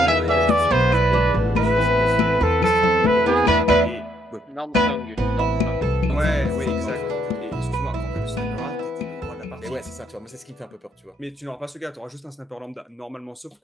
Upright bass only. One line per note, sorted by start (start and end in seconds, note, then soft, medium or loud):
0.00 0.64 E2 loud
0.71 1.31 B1 medium
1.34 2.35 A1 loud
2.41 3.01 E2 loud
3.05 3.45 E2 loud
3.47 3.63 E2 medium
3.69 3.85 E2 loud
4.75 4.91 E2 medium
5.18 5.78 A1 medium
5.81 6.41 C2 medium
6.45 6.83 E2 loud
7.51 8.12 B1 medium
8.16 8.53 A1 loud
9.22 9.82 E2 medium
9.85 10.23 E2 loud
10.92 11.32 B1 medium
11.35 11.54 D2 medium
11.55 11.93 E2 medium